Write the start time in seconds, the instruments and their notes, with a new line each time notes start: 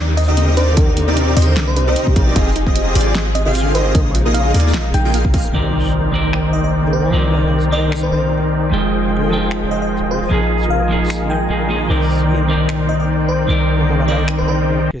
Already playing: 808-style bass D#2, string section C3 A#3 D4 D#4
0.08 synth arpeggio sound G4
0.17 synth arpeggio sound C4, fm electric piano D#5, closed hi-hat
0.28 supersaw synth C4 D#4 G4 A#4 D#5, synth arpeggio sound D4, fm electric piano D#5, digital synth lead D#5
0.37 synth arpeggio sound A#3, closed hi-hat
0.48 synth arpeggio sound A#3
0.57 supersaw synth C4 D#4 G4 A#4 D5, synth arpeggio sound D4, fm electric piano C5, digital synth lead D5, closed hi-hat
0.68 synth arpeggio sound G4
0.77 synth arpeggio sound C4, supersaw synth C4 D#4 G4 A#4 D5, kick, closed hi-hat
0.88 synth arpeggio sound D4
0.97 synth arpeggio sound A#3, closed hi-hat
1.07 synth arpeggio sound A#3, supersaw synth C4 D#4 G4 A#4 D5, digital synth lead D5
1.17 synth arpeggio sound D4, closed hi-hat
1.27 synth arpeggio sound G4
1.36 808-style bass D#2, synth arpeggio sound C4, supersaw synth C4 D#4 G4 A#4 C5, digital synth lead C5, fm electric piano D#5, open hi-hat
1.42 closed hi-hat
1.47 synth arpeggio sound D4
1.56 808-style bass C2, synth arpeggio sound A#3, supersaw synth C4 D#4 G4 A#4 D5, digital synth lead D5, snare, closed hi-hat
1.67 synth arpeggio sound A#3, fm electric piano C5
1.76 synth arpeggio sound D4, fm electric piano C5, closed hi-hat
1.87 supersaw synth C4 D#4 G4 A#4 D#5, synth arpeggio sound G4, digital synth lead D#5
1.96 synth arpeggio sound C4, closed hi-hat
2.07 synth arpeggio sound D4, kick
2.16 808-style bass A#1, synth arpeggio sound A#3, supersaw synth C4 D#4 G4 A#4 D5, digital synth lead D5, kick, closed hi-hat
2.27 synth arpeggio sound A#3
2.36 808-style bass F1, string section F3 G4 G#4, supersaw synth C4 F4 G4 G#4 D#5, synth arpeggio sound F4, digital synth lead D#5, kick, closed hi-hat
2.47 synth arpeggio sound G#4
2.56 synth arpeggio sound D#4, closed hi-hat
2.66 supersaw synth C4 F4 G4 G#4 D#5, synth arpeggio sound F4, digital synth lead D#5, kick
2.76 synth arpeggio sound C4, closed hi-hat
2.86 synth arpeggio sound C4
2.95 808-style bass G#1, supersaw synth C4 F4 G4 G#4 D5, synth arpeggio sound F4, digital synth lead D5, open hi-hat
3.01 closed hi-hat
3.06 synth arpeggio sound G#4
3.15 supersaw synth C4 F4 G4 G#4 D#5, synth arpeggio sound D#4, digital synth lead D#5, snare, closed hi-hat
3.26 synth arpeggio sound F4
3.35 synth arpeggio sound C4, fm electric piano D#5, closed hi-hat
3.45 supersaw synth C4 F4 G4 G#4 F5, synth arpeggio sound C4, fm electric piano D#5, digital synth lead F5
3.55 synth arpeggio sound F4, closed hi-hat
3.66 synth arpeggio sound G#4
3.75 supersaw synth C4 F4 G4 G#4 D#5, synth arpeggio sound D#4, fm electric piano C5, digital synth lead D#5, closed hi-hat
3.86 synth arpeggio sound F4
3.95 808-style bass A#1, string section G#3 A#3 D#4, supersaw synth A#3 D#4 F4 G#4 D#5, synth arpeggio sound A#3, digital synth lead D#5, kick, closed hi-hat
4.06 synth arpeggio sound A#3
4.15 synth arpeggio sound F4, closed hi-hat
4.25 supersaw synth A#3 D#4 F4 G#4 D#5, synth arpeggio sound A#4, digital synth lead D#5
4.34 synth arpeggio sound D#4, fm electric piano F5, closed hi-hat
4.45 synth arpeggio sound F4
4.54 808-style bass D#2, synth arpeggio sound A#3, supersaw synth A#3 D#4 F4 G#4 D5, digital synth lead D5, open hi-hat
4.60 closed hi-hat
4.65 synth arpeggio sound A#3
4.74 808-style bass A#1, supersaw synth A#3 D#4 F4 G#4 D#5, synth arpeggio sound F4, digital synth lead D#5, snare, closed hi-hat
4.85 synth arpeggio sound A#4
4.94 808-style bass A#1, synth arpeggio sound D#4, fm electric piano G5, closed hi-hat
5.05 supersaw synth A#3 D#4 F4 G#4 G5, synth arpeggio sound F4, digital synth lead G5
5.14 synth arpeggio sound A#3, supersaw synth A#3 D#4 F4 G#4 F5, digital synth lead F5, closed hi-hat
5.25 synth arpeggio sound A#3, kick
5.34 supersaw synth A#3 D#4 F4 G#4 F5, synth arpeggio sound F4, digital synth lead F5, kick, closed hi-hat
5.45 synth arpeggio sound A#4
5.52 808-style bass C2, string section C3 D#3 A#3 D5, clean electric guitar D#3 C4 D5, supersaw synth D#4 A#4 C5 D5 G5, impact
5.56 clean electric guitar A#4
6.11 clean electric guitar D#3 C4 A#4 D5
6.33 finger snap
6.53 fm electric piano D#5
6.64 fm electric piano D#5
6.93 fm electric piano C5
7.11 808-style bass C2, clean electric guitar D#3 C4 D5
7.15 clean electric guitar A#4
7.70 clean electric guitar D#3 C4 D5, fm electric piano D#5
7.74 clean electric guitar A#4
7.92 finger snap
8.03 fm electric piano C5
8.12 fm electric piano C5
8.70 808-style bass F1, clean electric guitar F3 G#3 D#4, string section F3 G#3 G5, supersaw synth F4 G#4 C5 D#5 G5
8.74 clean electric guitar G5
9.29 clean electric guitar F3 G#3 D#4 G5
9.51 finger snap
9.71 fm electric piano D#5
9.82 fm electric piano D#5
10.11 fm electric piano C5
10.29 808-style bass A#1, clean electric guitar F3 A#3 D#4 G#4, string section G#3 A#3, supersaw synth F4 G#4 A#4 D#5 G#5
10.70 fm electric piano F5
10.88 clean electric guitar F3 A#3 D#4
10.92 clean electric guitar G#4
11.10 finger snap
11.30 fm electric piano G5
11.49 clean electric guitar F3 A#3 D#4 G#4
11.69 clean electric guitar F3 A#3 D#4 G#4
11.87 808-style bass C2, string section C3 D#3 D5, clean electric guitar D#3 C4 A#4 D5, supersaw synth D#4 A#4 C5 D5 G5
12.47 clean electric guitar D#3 C4 A#4 D5
12.69 finger snap
12.89 fm electric piano D#5
13.00 fm electric piano D#5
13.29 fm electric piano C5
13.46 808-style bass C2, clean electric guitar D#3 C4 D5
13.50 clean electric guitar A#4
14.06 clean electric guitar D#3 C4 A#4 D5, fm electric piano D#5
14.28 finger snap
14.39 fm electric piano C5
14.48 fm electric piano C5